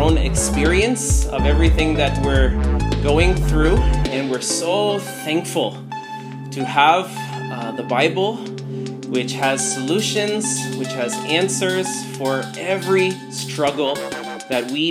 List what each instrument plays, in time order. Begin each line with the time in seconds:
Already playing: analog synth pad C#3 A3 C#4 A4
0.08 wobble bass A1, kick, closed hi-hat
0.37 wobble bass C#2, digital synth lead C#5, cross-stick
0.53 digital synth lead G5, cross-stick, closed hi-hat
0.65 digital synth lead G5, snare
0.82 closed hi-hat
1.10 kick, closed hi-hat
1.22 closed hi-hat
1.38 wobble bass C#2, digital synth lead A5
1.50 digital synth lead A5
1.66 tine electric piano C#4 E4 G4 C5, kick, closed hi-hat
1.78 fingered electric bass A1, digital synth lead E5, snare, closed hi-hat
1.95 tine electric piano C#4 E4 G4 C5, digital synth lead E5, cross-stick
2.07 digital synth lead A5, closed hi-hat
2.15 closed hi-hat
2.23 wobble bass C#2, digital synth lead A5, closed hi-hat
2.35 kick, closed hi-hat
2.64 cross-stick, closed hi-hat
2.80 fingered electric bass A1, digital synth lead A5, cross-stick, closed hi-hat
2.92 snare
3.08 closed hi-hat
3.20 wobble bass G1, digital synth lead G5, kick
3.37 closed hi-hat
3.49 closed hi-hat
3.65 digital synth lead G5, snare
3.77 tine electric piano C#4 E4 G4 C5, digital synth lead A5, kick, closed hi-hat
3.93 digital synth lead A5, closed hi-hat
4.05 snare, closed hi-hat
4.34 closed hi-hat
4.42 closed hi-hat
4.50 tine electric piano C#4 E4 G4 C5, closed hi-hat
4.62 analog synth pad C#3 A3 C4 G4, closed hi-hat
4.90 digital synth lead C#5, closed hi-hat
5.07 digital synth lead G5, closed hi-hat
5.19 digital synth lead G5
5.35 closed hi-hat
5.63 closed hi-hat
5.75 closed hi-hat
5.92 digital synth lead A5
6.03 digital synth lead A5
6.20 closed hi-hat
6.32 closed hi-hat
6.60 digital synth lead G5, closed hi-hat
6.77 closed hi-hat
6.88 closed hi-hat
7.16 digital synth lead A5, closed hi-hat
7.33 digital synth lead A5, closed hi-hat
7.62 closed hi-hat
7.89 closed hi-hat
8.01 closed hi-hat
8.46 closed hi-hat
8.58 closed hi-hat
8.86 closed hi-hat
9.03 closed hi-hat
9.15 closed hi-hat, tambourine
9.43 digital synth lead C#5, closed hi-hat, tambourine
9.59 digital synth lead G5, closed hi-hat, tambourine
9.71 digital synth lead G5, tambourine
9.88 closed hi-hat
9.99 tambourine
10.16 closed hi-hat, tambourine
10.28 closed hi-hat, tambourine
10.44 digital synth lead A5
10.56 digital synth lead A5, tambourine
10.72 closed hi-hat, tambourine
10.84 digital synth lead E5, closed hi-hat, tambourine
11.01 digital synth lead E5
11.13 digital synth lead A5, closed hi-hat, tambourine
11.15 closed hi-hat
11.18 closed hi-hat
11.21 closed hi-hat
11.27 digital synth lead A5, closed hi-hat, tambourine
11.29 closed hi-hat
11.41 closed hi-hat, tambourine
11.69 closed hi-hat, tambourine
11.85 digital synth lead A5, closed hi-hat, tambourine
11.94 closed hi-hat, tambourine
12.03 closed hi-hat
12.14 closed hi-hat
12.25 digital synth lead G5, tambourine
12.42 closed hi-hat, tambourine
12.54 closed hi-hat, tambourine
12.70 digital synth lead G5
12.82 digital synth lead A5, tambourine
12.98 digital synth lead A5, closed hi-hat, tambourine
13.11 closed hi-hat, tambourine
13.38 closed hi-hat, tambourine
13.55 closed hi-hat, tambourine
13.67 wobble bass A1, analog synth pad C#3 A3 C4 G4, snare, closed hi-hat, tambourine
13.95 wobble bass C#2, digital synth lead C#5, cross-stick, closed hi-hat, tambourine
14.12 digital synth lead G5, cross-stick, snare, closed hi-hat, tambourine
14.23 digital synth lead G5, tambourine
14.40 closed hi-hat
14.52 snare, tambourine
14.69 closed hi-hat, tambourine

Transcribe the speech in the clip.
own experience of everything that we're going through. And we're so thankful to have uh, the Bible, which has solutions, which has answers for every struggle that we